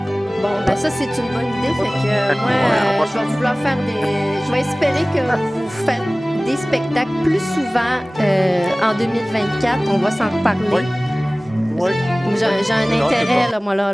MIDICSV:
0, 0, Header, 1, 6, 480
1, 0, Start_track
1, 0, Key_signature, 1, "major"
1, 0, Tempo, 410678
1, 297, Time_signature, 4, 2, 24, 8
1, 3654, Tempo, 419287
1, 6076, Key_signature, 2, "major"
1, 9414, Tempo, 410959
1, 15668, End_track
2, 0, Start_track
2, 0, Title_t, "Violin section"
2, 0, Program_c, 0, 48
2, 70, Note_on_c, 0, 74, 54
2, 163, Note_off_c, 0, 74, 0
2, 300, Note_on_c, 0, 76, 67
2, 533, Note_off_c, 0, 76, 0
2, 535, Note_on_c, 0, 78, 61
2, 773, Note_off_c, 0, 78, 0
2, 794, Note_on_c, 0, 79, 65
2, 1020, Note_on_c, 0, 81, 66
2, 1023, Note_off_c, 0, 79, 0
2, 1251, Note_off_c, 0, 81, 0
2, 1277, Note_on_c, 0, 79, 76
2, 1498, Note_off_c, 0, 79, 0
2, 1512, Note_on_c, 0, 79, 69
2, 1604, Note_off_c, 0, 79, 0
2, 1735, Note_on_c, 0, 83, 73
2, 2205, Note_off_c, 0, 83, 0
2, 2214, Note_on_c, 0, 88, 83
2, 2690, Note_on_c, 0, 84, 78
2, 2691, Note_off_c, 0, 88, 0
2, 2919, Note_on_c, 0, 83, 69
2, 2929, Note_off_c, 0, 84, 0
2, 3013, Note_off_c, 0, 83, 0
2, 3163, Note_on_c, 0, 81, 84
2, 3256, Note_off_c, 0, 81, 0
2, 3395, Note_on_c, 0, 79, 70
2, 3628, Note_on_c, 0, 78, 66
2, 3641, Note_off_c, 0, 79, 0
2, 3754, Note_on_c, 0, 76, 59
2, 3761, Note_off_c, 0, 78, 0
2, 3845, Note_off_c, 0, 76, 0
2, 3985, Note_on_c, 0, 78, 59
2, 4039, Note_off_c, 0, 78, 0
2, 4098, Note_on_c, 0, 79, 69
2, 5541, Note_off_c, 0, 79, 0
2, 5574, Note_on_c, 0, 78, 73
2, 5808, Note_off_c, 0, 78, 0
2, 5809, Note_on_c, 0, 76, 57
2, 6048, Note_on_c, 0, 78, 76
2, 6064, Note_off_c, 0, 76, 0
2, 6180, Note_off_c, 0, 78, 0
2, 6204, Note_on_c, 0, 81, 68
2, 6295, Note_off_c, 0, 81, 0
2, 6433, Note_on_c, 0, 76, 56
2, 6482, Note_off_c, 0, 76, 0
2, 6555, Note_on_c, 0, 78, 53
2, 6671, Note_on_c, 0, 79, 61
2, 6673, Note_off_c, 0, 78, 0
2, 6908, Note_off_c, 0, 79, 0
2, 6911, Note_on_c, 0, 78, 58
2, 7033, Note_off_c, 0, 78, 0
2, 7033, Note_on_c, 0, 76, 69
2, 7131, Note_off_c, 0, 76, 0
2, 7145, Note_on_c, 0, 76, 64
2, 7383, Note_off_c, 0, 76, 0
2, 7393, Note_on_c, 0, 79, 62
2, 7491, Note_on_c, 0, 78, 64
2, 7512, Note_off_c, 0, 79, 0
2, 7727, Note_on_c, 0, 76, 66
2, 7739, Note_off_c, 0, 78, 0
2, 7976, Note_off_c, 0, 76, 0
2, 7977, Note_on_c, 0, 74, 68
2, 8027, Note_off_c, 0, 74, 0
2, 8104, Note_on_c, 0, 76, 65
2, 8337, Note_off_c, 0, 76, 0
2, 8340, Note_on_c, 0, 78, 69
2, 9174, Note_off_c, 0, 78, 0
2, 9405, Note_on_c, 0, 81, 79
2, 9498, Note_off_c, 0, 81, 0
2, 9655, Note_on_c, 0, 79, 67
2, 9888, Note_off_c, 0, 79, 0
2, 9895, Note_on_c, 0, 81, 80
2, 10012, Note_on_c, 0, 85, 78
2, 10013, Note_off_c, 0, 81, 0
2, 10252, Note_off_c, 0, 85, 0
2, 10265, Note_on_c, 0, 78, 65
2, 10377, Note_on_c, 0, 79, 67
2, 10379, Note_off_c, 0, 78, 0
2, 10495, Note_off_c, 0, 79, 0
2, 10504, Note_on_c, 0, 81, 74
2, 10733, Note_off_c, 0, 81, 0
2, 10742, Note_on_c, 0, 79, 66
2, 10789, Note_off_c, 0, 79, 0
2, 10855, Note_on_c, 0, 78, 87
2, 10964, Note_off_c, 0, 78, 0
2, 10978, Note_on_c, 0, 78, 76
2, 11071, Note_off_c, 0, 78, 0
2, 11220, Note_on_c, 0, 81, 75
2, 11332, Note_on_c, 0, 79, 88
2, 11335, Note_off_c, 0, 81, 0
2, 11564, Note_on_c, 0, 78, 81
2, 11567, Note_off_c, 0, 79, 0
2, 11792, Note_on_c, 0, 74, 89
2, 11803, Note_off_c, 0, 78, 0
2, 11922, Note_off_c, 0, 74, 0
2, 11925, Note_on_c, 0, 76, 78
2, 12153, Note_on_c, 0, 78, 78
2, 12164, Note_off_c, 0, 76, 0
2, 13003, Note_off_c, 0, 78, 0
2, 13731, Note_on_c, 0, 81, 104
2, 13957, Note_on_c, 0, 77, 89
2, 13958, Note_off_c, 0, 81, 0
2, 14206, Note_on_c, 0, 81, 89
2, 14208, Note_off_c, 0, 77, 0
2, 14447, Note_on_c, 0, 83, 92
2, 14451, Note_off_c, 0, 81, 0
2, 14683, Note_on_c, 0, 84, 107
2, 14691, Note_off_c, 0, 83, 0
2, 14809, Note_off_c, 0, 84, 0
2, 14813, Note_on_c, 0, 86, 97
2, 15054, Note_off_c, 0, 86, 0
2, 15056, Note_on_c, 0, 88, 84
2, 15165, Note_on_c, 0, 86, 96
2, 15173, Note_off_c, 0, 88, 0
2, 15409, Note_off_c, 0, 86, 0
2, 15415, Note_on_c, 0, 84, 95
2, 15653, Note_off_c, 0, 84, 0
2, 15668, End_track
3, 0, Start_track
3, 0, Title_t, "Viola section"
3, 0, Program_c, 1, 48
3, 0, Note_on_c, 1, 67, 50
3, 286, Note_off_c, 1, 67, 0
3, 312, Note_on_c, 1, 69, 55
3, 779, Note_on_c, 1, 67, 46
3, 782, Note_off_c, 1, 69, 0
3, 1245, Note_off_c, 1, 67, 0
3, 1253, Note_on_c, 1, 71, 57
3, 2195, Note_off_c, 1, 71, 0
3, 2221, Note_on_c, 1, 76, 77
3, 3628, Note_off_c, 1, 76, 0
3, 3646, Note_on_c, 1, 74, 61
3, 4121, Note_off_c, 1, 74, 0
3, 4124, Note_on_c, 1, 71, 60
3, 5577, Note_on_c, 1, 66, 56
3, 5584, Note_off_c, 1, 71, 0
3, 5810, Note_off_c, 1, 66, 0
3, 5825, Note_on_c, 1, 64, 49
3, 6058, Note_on_c, 1, 66, 60
3, 6073, Note_off_c, 1, 64, 0
3, 6179, Note_on_c, 1, 69, 55
3, 6187, Note_off_c, 1, 66, 0
3, 6418, Note_on_c, 1, 64, 45
3, 6423, Note_off_c, 1, 69, 0
3, 6470, Note_off_c, 1, 64, 0
3, 6546, Note_on_c, 1, 66, 46
3, 6596, Note_off_c, 1, 66, 0
3, 6666, Note_on_c, 1, 67, 56
3, 6758, Note_off_c, 1, 67, 0
3, 6915, Note_on_c, 1, 66, 53
3, 7028, Note_on_c, 1, 64, 55
3, 7033, Note_off_c, 1, 66, 0
3, 7130, Note_off_c, 1, 64, 0
3, 7144, Note_on_c, 1, 64, 55
3, 7383, Note_off_c, 1, 64, 0
3, 7383, Note_on_c, 1, 67, 57
3, 7506, Note_on_c, 1, 66, 54
3, 7507, Note_off_c, 1, 67, 0
3, 7747, Note_off_c, 1, 66, 0
3, 7752, Note_on_c, 1, 64, 58
3, 7975, Note_on_c, 1, 62, 56
3, 7988, Note_off_c, 1, 64, 0
3, 8100, Note_off_c, 1, 62, 0
3, 8101, Note_on_c, 1, 64, 58
3, 8336, Note_off_c, 1, 64, 0
3, 8340, Note_on_c, 1, 66, 56
3, 9174, Note_off_c, 1, 66, 0
3, 9403, Note_on_c, 1, 69, 72
3, 9630, Note_off_c, 1, 69, 0
3, 9640, Note_on_c, 1, 67, 57
3, 9880, Note_off_c, 1, 67, 0
3, 9882, Note_on_c, 1, 69, 74
3, 10004, Note_off_c, 1, 69, 0
3, 10008, Note_on_c, 1, 73, 67
3, 10101, Note_off_c, 1, 73, 0
3, 10244, Note_on_c, 1, 66, 53
3, 10366, Note_off_c, 1, 66, 0
3, 10371, Note_on_c, 1, 67, 53
3, 10489, Note_off_c, 1, 67, 0
3, 10489, Note_on_c, 1, 69, 64
3, 10730, Note_on_c, 1, 67, 61
3, 10731, Note_off_c, 1, 69, 0
3, 10848, Note_on_c, 1, 66, 64
3, 10852, Note_off_c, 1, 67, 0
3, 10957, Note_off_c, 1, 66, 0
3, 10971, Note_on_c, 1, 66, 62
3, 11064, Note_off_c, 1, 66, 0
3, 11199, Note_on_c, 1, 69, 66
3, 11250, Note_off_c, 1, 69, 0
3, 11327, Note_on_c, 1, 67, 73
3, 11421, Note_off_c, 1, 67, 0
3, 11565, Note_on_c, 1, 66, 66
3, 11658, Note_off_c, 1, 66, 0
3, 11812, Note_on_c, 1, 62, 76
3, 11860, Note_off_c, 1, 62, 0
3, 11926, Note_on_c, 1, 64, 67
3, 12019, Note_off_c, 1, 64, 0
3, 12159, Note_on_c, 1, 66, 69
3, 12989, Note_off_c, 1, 66, 0
3, 13731, Note_on_c, 1, 69, 87
3, 13824, Note_off_c, 1, 69, 0
3, 13978, Note_on_c, 1, 65, 74
3, 14071, Note_off_c, 1, 65, 0
3, 14198, Note_on_c, 1, 69, 85
3, 14442, Note_off_c, 1, 69, 0
3, 14443, Note_on_c, 1, 71, 85
3, 14689, Note_off_c, 1, 71, 0
3, 14690, Note_on_c, 1, 72, 84
3, 14813, Note_off_c, 1, 72, 0
3, 14816, Note_on_c, 1, 74, 82
3, 15051, Note_off_c, 1, 74, 0
3, 15071, Note_on_c, 1, 76, 78
3, 15178, Note_on_c, 1, 74, 87
3, 15181, Note_off_c, 1, 76, 0
3, 15413, Note_on_c, 1, 72, 82
3, 15415, Note_off_c, 1, 74, 0
3, 15648, Note_off_c, 1, 72, 0
3, 15668, End_track
4, 0, Start_track
4, 0, Title_t, "Violin section"
4, 0, Program_c, 2, 48
4, 66, Note_on_c, 2, 67, 41
4, 74, Note_on_c, 2, 59, 41
4, 297, Note_off_c, 2, 67, 0
4, 301, Note_off_c, 2, 59, 0
4, 324, Note_on_c, 2, 59, 45
4, 326, Note_on_c, 2, 67, 45
4, 540, Note_off_c, 2, 59, 0
4, 546, Note_off_c, 2, 67, 0
4, 554, Note_on_c, 2, 59, 45
4, 561, Note_on_c, 2, 67, 42
4, 779, Note_off_c, 2, 59, 0
4, 782, Note_off_c, 2, 67, 0
4, 801, Note_on_c, 2, 59, 45
4, 804, Note_on_c, 2, 67, 42
4, 1013, Note_off_c, 2, 67, 0
4, 1021, Note_off_c, 2, 59, 0
4, 1027, Note_on_c, 2, 67, 45
4, 1035, Note_on_c, 2, 59, 47
4, 1255, Note_off_c, 2, 67, 0
4, 1259, Note_off_c, 2, 59, 0
4, 1268, Note_on_c, 2, 67, 47
4, 1270, Note_on_c, 2, 59, 49
4, 1496, Note_off_c, 2, 67, 0
4, 1497, Note_off_c, 2, 59, 0
4, 1509, Note_on_c, 2, 59, 45
4, 1515, Note_on_c, 2, 67, 46
4, 1729, Note_off_c, 2, 59, 0
4, 1731, Note_off_c, 2, 67, 0
4, 1743, Note_on_c, 2, 59, 43
4, 1745, Note_on_c, 2, 67, 47
4, 1964, Note_off_c, 2, 67, 0
4, 1967, Note_off_c, 2, 59, 0
4, 1978, Note_on_c, 2, 67, 43
4, 1981, Note_on_c, 2, 59, 46
4, 2201, Note_off_c, 2, 67, 0
4, 2213, Note_off_c, 2, 59, 0
4, 2215, Note_on_c, 2, 67, 57
4, 2220, Note_on_c, 2, 60, 55
4, 2430, Note_off_c, 2, 67, 0
4, 2433, Note_off_c, 2, 60, 0
4, 2444, Note_on_c, 2, 67, 52
4, 2447, Note_on_c, 2, 60, 52
4, 2678, Note_off_c, 2, 60, 0
4, 2681, Note_off_c, 2, 67, 0
4, 2692, Note_on_c, 2, 60, 50
4, 2700, Note_on_c, 2, 67, 49
4, 2918, Note_off_c, 2, 60, 0
4, 2918, Note_off_c, 2, 67, 0
4, 2932, Note_on_c, 2, 60, 54
4, 2932, Note_on_c, 2, 67, 51
4, 3163, Note_off_c, 2, 67, 0
4, 3166, Note_off_c, 2, 60, 0
4, 3177, Note_on_c, 2, 64, 55
4, 3177, Note_on_c, 2, 67, 55
4, 3402, Note_off_c, 2, 64, 0
4, 3404, Note_off_c, 2, 67, 0
4, 3416, Note_on_c, 2, 64, 47
4, 3418, Note_on_c, 2, 67, 47
4, 3651, Note_off_c, 2, 64, 0
4, 3653, Note_off_c, 2, 67, 0
4, 3674, Note_on_c, 2, 62, 47
4, 3678, Note_on_c, 2, 72, 45
4, 3899, Note_off_c, 2, 62, 0
4, 3901, Note_off_c, 2, 72, 0
4, 3918, Note_on_c, 2, 62, 44
4, 3919, Note_on_c, 2, 72, 43
4, 4125, Note_off_c, 2, 62, 0
4, 4138, Note_on_c, 2, 62, 50
4, 4143, Note_off_c, 2, 72, 0
4, 4147, Note_on_c, 2, 71, 48
4, 4366, Note_off_c, 2, 71, 0
4, 4369, Note_off_c, 2, 62, 0
4, 4380, Note_on_c, 2, 71, 45
4, 4382, Note_on_c, 2, 62, 46
4, 4617, Note_off_c, 2, 71, 0
4, 4619, Note_off_c, 2, 62, 0
4, 4633, Note_on_c, 2, 71, 42
4, 4635, Note_on_c, 2, 62, 42
4, 4856, Note_off_c, 2, 71, 0
4, 4859, Note_off_c, 2, 62, 0
4, 4870, Note_on_c, 2, 71, 42
4, 4873, Note_on_c, 2, 62, 44
4, 5098, Note_off_c, 2, 62, 0
4, 5098, Note_off_c, 2, 71, 0
4, 5112, Note_on_c, 2, 62, 44
4, 5112, Note_on_c, 2, 71, 43
4, 5337, Note_off_c, 2, 71, 0
4, 5338, Note_off_c, 2, 62, 0
4, 5351, Note_on_c, 2, 71, 40
4, 5352, Note_on_c, 2, 62, 39
4, 5587, Note_off_c, 2, 62, 0
4, 5587, Note_off_c, 2, 71, 0
4, 5612, Note_on_c, 2, 71, 41
4, 5614, Note_on_c, 2, 66, 59
4, 5615, Note_on_c, 2, 62, 39
4, 5826, Note_off_c, 2, 71, 0
4, 5830, Note_off_c, 2, 66, 0
4, 5831, Note_off_c, 2, 62, 0
4, 5839, Note_on_c, 2, 71, 42
4, 5841, Note_on_c, 2, 64, 44
4, 5845, Note_on_c, 2, 62, 43
4, 6075, Note_off_c, 2, 71, 0
4, 6077, Note_off_c, 2, 62, 0
4, 6079, Note_on_c, 2, 66, 61
4, 6080, Note_off_c, 2, 64, 0
4, 6188, Note_on_c, 2, 69, 54
4, 6196, Note_off_c, 2, 66, 0
4, 6279, Note_off_c, 2, 69, 0
4, 6441, Note_on_c, 2, 64, 52
4, 6552, Note_on_c, 2, 66, 49
4, 6556, Note_off_c, 2, 64, 0
4, 6674, Note_off_c, 2, 66, 0
4, 6676, Note_on_c, 2, 67, 52
4, 6767, Note_off_c, 2, 67, 0
4, 6920, Note_on_c, 2, 66, 58
4, 6967, Note_off_c, 2, 66, 0
4, 7021, Note_on_c, 2, 64, 60
4, 7072, Note_off_c, 2, 64, 0
4, 7162, Note_on_c, 2, 64, 53
4, 7392, Note_off_c, 2, 64, 0
4, 7392, Note_on_c, 2, 67, 54
4, 7440, Note_off_c, 2, 67, 0
4, 7535, Note_on_c, 2, 66, 51
4, 7757, Note_off_c, 2, 66, 0
4, 7761, Note_on_c, 2, 64, 55
4, 7852, Note_off_c, 2, 64, 0
4, 7999, Note_on_c, 2, 62, 60
4, 8044, Note_off_c, 2, 62, 0
4, 8124, Note_on_c, 2, 64, 55
4, 8348, Note_off_c, 2, 64, 0
4, 8361, Note_on_c, 2, 66, 57
4, 9168, Note_off_c, 2, 66, 0
4, 9419, Note_on_c, 2, 69, 73
4, 9512, Note_off_c, 2, 69, 0
4, 9656, Note_on_c, 2, 67, 58
4, 9889, Note_off_c, 2, 67, 0
4, 9896, Note_on_c, 2, 69, 72
4, 10014, Note_off_c, 2, 69, 0
4, 10033, Note_on_c, 2, 73, 65
4, 10263, Note_off_c, 2, 73, 0
4, 10272, Note_on_c, 2, 66, 57
4, 10380, Note_off_c, 2, 66, 0
4, 10380, Note_on_c, 2, 67, 54
4, 10496, Note_off_c, 2, 67, 0
4, 10503, Note_on_c, 2, 69, 67
4, 10738, Note_off_c, 2, 69, 0
4, 10739, Note_on_c, 2, 67, 63
4, 10854, Note_off_c, 2, 67, 0
4, 10860, Note_on_c, 2, 66, 75
4, 10907, Note_off_c, 2, 66, 0
4, 10988, Note_on_c, 2, 66, 66
4, 11081, Note_off_c, 2, 66, 0
4, 11224, Note_on_c, 2, 69, 64
4, 11270, Note_off_c, 2, 69, 0
4, 11355, Note_on_c, 2, 67, 70
4, 11446, Note_off_c, 2, 67, 0
4, 11584, Note_on_c, 2, 66, 66
4, 11677, Note_off_c, 2, 66, 0
4, 11803, Note_on_c, 2, 62, 75
4, 11926, Note_off_c, 2, 62, 0
4, 11936, Note_on_c, 2, 64, 64
4, 12030, Note_off_c, 2, 64, 0
4, 12160, Note_on_c, 2, 66, 73
4, 12990, Note_off_c, 2, 66, 0
4, 13746, Note_on_c, 2, 69, 93
4, 13965, Note_off_c, 2, 69, 0
4, 13987, Note_on_c, 2, 65, 80
4, 14212, Note_on_c, 2, 69, 81
4, 14218, Note_off_c, 2, 65, 0
4, 14306, Note_off_c, 2, 69, 0
4, 14461, Note_on_c, 2, 71, 84
4, 14693, Note_off_c, 2, 71, 0
4, 14699, Note_on_c, 2, 72, 87
4, 14817, Note_off_c, 2, 72, 0
4, 14835, Note_on_c, 2, 74, 81
4, 15060, Note_off_c, 2, 74, 0
4, 15070, Note_on_c, 2, 76, 75
4, 15180, Note_off_c, 2, 76, 0
4, 15192, Note_on_c, 2, 74, 85
4, 15423, Note_off_c, 2, 74, 0
4, 15425, Note_on_c, 2, 72, 80
4, 15654, Note_off_c, 2, 72, 0
4, 15668, End_track
5, 0, Start_track
5, 0, Title_t, "Cello section"
5, 0, Program_c, 3, 48
5, 0, Note_on_c, 3, 43, 50
5, 241, Note_off_c, 3, 43, 0
5, 312, Note_on_c, 3, 40, 53
5, 725, Note_off_c, 3, 40, 0
5, 779, Note_on_c, 3, 40, 49
5, 1198, Note_off_c, 3, 40, 0
5, 1251, Note_on_c, 3, 40, 58
5, 1676, Note_off_c, 3, 40, 0
5, 1738, Note_on_c, 3, 40, 55
5, 2160, Note_off_c, 3, 40, 0
5, 2211, Note_on_c, 3, 36, 58
5, 2633, Note_off_c, 3, 36, 0
5, 2689, Note_on_c, 3, 36, 58
5, 3112, Note_off_c, 3, 36, 0
5, 3160, Note_on_c, 3, 37, 64
5, 3591, Note_off_c, 3, 37, 0
5, 3653, Note_on_c, 3, 38, 62
5, 4077, Note_off_c, 3, 38, 0
5, 4135, Note_on_c, 3, 43, 54
5, 4564, Note_off_c, 3, 43, 0
5, 4618, Note_on_c, 3, 43, 45
5, 5045, Note_off_c, 3, 43, 0
5, 5099, Note_on_c, 3, 43, 51
5, 5529, Note_off_c, 3, 43, 0
5, 5592, Note_on_c, 3, 43, 51
5, 6021, Note_off_c, 3, 43, 0
5, 6071, Note_on_c, 3, 50, 54
5, 6520, Note_off_c, 3, 50, 0
5, 6554, Note_on_c, 3, 45, 48
5, 7025, Note_off_c, 3, 45, 0
5, 7037, Note_on_c, 3, 50, 55
5, 7513, Note_off_c, 3, 50, 0
5, 7520, Note_on_c, 3, 49, 54
5, 7982, Note_off_c, 3, 49, 0
5, 7990, Note_on_c, 3, 50, 55
5, 8454, Note_off_c, 3, 50, 0
5, 8467, Note_on_c, 3, 54, 49
5, 8939, Note_on_c, 3, 52, 58
5, 8941, Note_off_c, 3, 54, 0
5, 9403, Note_off_c, 3, 52, 0
5, 9417, Note_on_c, 3, 50, 57
5, 9885, Note_off_c, 3, 50, 0
5, 9899, Note_on_c, 3, 49, 57
5, 10366, Note_off_c, 3, 49, 0
5, 10384, Note_on_c, 3, 45, 55
5, 10859, Note_off_c, 3, 45, 0
5, 10859, Note_on_c, 3, 50, 64
5, 11327, Note_off_c, 3, 50, 0
5, 11341, Note_on_c, 3, 38, 64
5, 11816, Note_off_c, 3, 38, 0
5, 11818, Note_on_c, 3, 42, 66
5, 12280, Note_on_c, 3, 47, 61
5, 12286, Note_off_c, 3, 42, 0
5, 12767, Note_off_c, 3, 47, 0
5, 12779, Note_on_c, 3, 50, 72
5, 13244, Note_on_c, 3, 45, 73
5, 13246, Note_off_c, 3, 50, 0
5, 13722, Note_off_c, 3, 45, 0
5, 13730, Note_on_c, 3, 41, 73
5, 14205, Note_off_c, 3, 41, 0
5, 14213, Note_on_c, 3, 47, 66
5, 14684, Note_off_c, 3, 47, 0
5, 14694, Note_on_c, 3, 50, 79
5, 15165, Note_off_c, 3, 50, 0
5, 15172, Note_on_c, 3, 47, 75
5, 15642, Note_off_c, 3, 47, 0
5, 15668, End_track
6, 0, Start_track
6, 0, Title_t, "Double bass section"
6, 0, Program_c, 4, 48
6, 0, Note_on_c, 4, 31, 51
6, 246, Note_off_c, 4, 31, 0
6, 314, Note_on_c, 4, 28, 51
6, 727, Note_off_c, 4, 28, 0
6, 783, Note_on_c, 4, 28, 54
6, 1200, Note_off_c, 4, 28, 0
6, 1261, Note_on_c, 4, 28, 56
6, 1681, Note_off_c, 4, 28, 0
6, 1737, Note_on_c, 4, 28, 60
6, 2160, Note_off_c, 4, 28, 0
6, 2215, Note_on_c, 4, 36, 61
6, 2635, Note_off_c, 4, 36, 0
6, 2684, Note_on_c, 4, 36, 63
6, 3109, Note_off_c, 4, 36, 0
6, 3162, Note_on_c, 4, 37, 63
6, 3592, Note_off_c, 4, 37, 0
6, 3637, Note_on_c, 4, 38, 60
6, 4069, Note_off_c, 4, 38, 0
6, 4122, Note_on_c, 4, 31, 55
6, 4558, Note_off_c, 4, 31, 0
6, 4617, Note_on_c, 4, 31, 50
6, 5045, Note_off_c, 4, 31, 0
6, 5103, Note_on_c, 4, 31, 49
6, 5531, Note_off_c, 4, 31, 0
6, 5590, Note_on_c, 4, 31, 49
6, 6020, Note_off_c, 4, 31, 0
6, 6066, Note_on_c, 4, 38, 50
6, 6517, Note_off_c, 4, 38, 0
6, 6548, Note_on_c, 4, 33, 50
6, 7022, Note_off_c, 4, 33, 0
6, 7035, Note_on_c, 4, 38, 53
6, 7512, Note_off_c, 4, 38, 0
6, 7513, Note_on_c, 4, 37, 50
6, 7978, Note_off_c, 4, 37, 0
6, 7988, Note_on_c, 4, 38, 54
6, 8453, Note_off_c, 4, 38, 0
6, 8460, Note_on_c, 4, 42, 53
6, 8937, Note_off_c, 4, 42, 0
6, 8940, Note_on_c, 4, 40, 54
6, 9403, Note_off_c, 4, 40, 0
6, 9412, Note_on_c, 4, 38, 56
6, 9882, Note_off_c, 4, 38, 0
6, 9891, Note_on_c, 4, 37, 62
6, 10362, Note_off_c, 4, 37, 0
6, 10385, Note_on_c, 4, 33, 61
6, 10855, Note_on_c, 4, 38, 65
6, 10859, Note_off_c, 4, 33, 0
6, 11319, Note_off_c, 4, 38, 0
6, 11333, Note_on_c, 4, 38, 60
6, 11812, Note_off_c, 4, 38, 0
6, 11819, Note_on_c, 4, 30, 70
6, 12287, Note_off_c, 4, 30, 0
6, 12292, Note_on_c, 4, 35, 65
6, 12773, Note_off_c, 4, 35, 0
6, 12778, Note_on_c, 4, 38, 66
6, 13246, Note_off_c, 4, 38, 0
6, 13261, Note_on_c, 4, 33, 71
6, 13731, Note_off_c, 4, 33, 0
6, 13740, Note_on_c, 4, 29, 73
6, 14210, Note_off_c, 4, 29, 0
6, 14227, Note_on_c, 4, 35, 71
6, 14691, Note_off_c, 4, 35, 0
6, 14707, Note_on_c, 4, 38, 72
6, 15171, Note_off_c, 4, 38, 0
6, 15185, Note_on_c, 4, 35, 68
6, 15648, Note_off_c, 4, 35, 0
6, 15668, End_track
0, 0, End_of_file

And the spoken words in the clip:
Bon, ben ça, c'est une bonne idée. Fait que euh, moi, euh, je vais vouloir faire des. Je vais espérer que vous faites des spectacles plus souvent euh, en 2024. On va s'en reparler. Oui. J'ai un intérêt, là, moi, là.